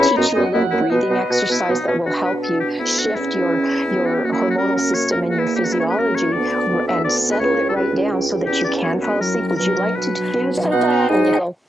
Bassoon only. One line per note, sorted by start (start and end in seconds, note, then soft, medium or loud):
0.18 0.26 F#2 medium
0.36 0.44 F#2 medium
0.54 0.62 F#2 medium
0.72 0.81 F#2 medium
0.91 1.00 B2 medium
1.10 1.19 B2 medium
1.30 1.39 B2 medium
1.49 1.58 B2 medium
1.69 1.77 B2 medium
1.88 1.96 B2 medium
2.06 2.81 B2 soft
2.79 3.15 D2 soft
3.15 4.24 E2 soft
4.23 5.30 F#2 soft
5.29 5.98 E2 medium
5.99 6.33 F#2 soft
6.34 6.65 D2 medium
6.69 7.00 D2 medium
7.04 7.36 D2 medium
7.39 7.72 C#2 medium
7.76 8.07 C#2 medium
8.11 8.43 C#2 medium
8.47 8.80 E2 medium
8.84 9.17 F#2 soft
9.21 9.54 F#2 soft
9.59 9.93 B2 soft
9.97 10.30 B2 soft
10.34 10.68 B2 medium
10.72 11.07 B2 medium
11.09 11.40 G#2 medium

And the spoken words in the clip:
to teach you a little breathing exercise that will help you shift your, your hormonal system and your physiology and settle it right down so that you can fall asleep. Would you like to do that? So, Diane, and they go,